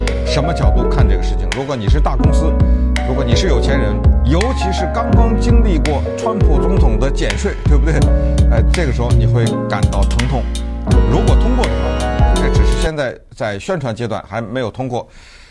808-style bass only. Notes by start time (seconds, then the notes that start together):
0.08 B1
0.63 F#1
0.99 F#1
1.88 F#1
2.24 B1
2.60 B1
3.32 A#1
4.04 C#2
5.13 G#1
5.49 G#1
5.85 D#2
6.41 F#1
6.77 E1
7.30 C#2
7.50 E1
7.66 A1
8.02 B1
8.38 B1
9.10 A#2
9.83 A#1
10.91 G#1
11.28 G#1
11.64 B1
12.19 F#1
12.56 F#1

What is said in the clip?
什么角度看这个事情。如果你是大公司，如果你是有钱人，尤其是刚刚经历过川普总统的减税，对不对？呃，这个时候你会感到疼痛。如果通过的话啊，这只是现在在宣传阶段还没有通过。